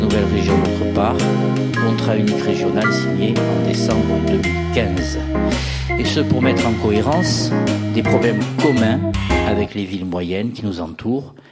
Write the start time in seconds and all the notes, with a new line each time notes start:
Already playing: D#2 G3 A#3 F4
0.10 E2, hi-hat pedal, ride
0.48 D#3 G#3 C4 G4, snare, ride
0.65 F2 G#3 C4 D#4, ride
1.03 F4
1.19 C3 D#3 G#3 C4 F4, hi-hat pedal, ride
1.56 D#4, ride
1.73 A#2 F3 G#3 C#4, ride
2.27 C#3 G#3 F4, hi-hat pedal, ride
2.32 C#4
2.81 C3 G3 A#3 E4, ride
3.35 A#2 E3 A#3 D#4, hi-hat pedal, ride
3.74 ride
3.90 D#2, ride
4.27 ride
4.43 E2 F4, hi-hat pedal, ride
4.97 C#2 D#4, ride
5.34 F3 G#3 C4
5.51 C2, snare, hi-hat pedal, ride
5.89 F4
6.04 G2 D#4, ride
6.42 F3 A#3 C#4 F4
6.58 F2 F4, snare, hi-hat pedal, ride
6.96 ride
7.12 A#2 D#4, ride
7.51 F3 G#3 C#4
7.67 G#2, snare, hi-hat pedal, ride
8.05 G3 A#3 E4 F4, ride
8.21 C3 D#4, snare
8.40 snare
8.58 E4, snare
8.76 G2, snare, hi-hat pedal
9.13 kick, crash
9.30 F2 F3 C4 D#4 F4 G#4, kick, snare, crash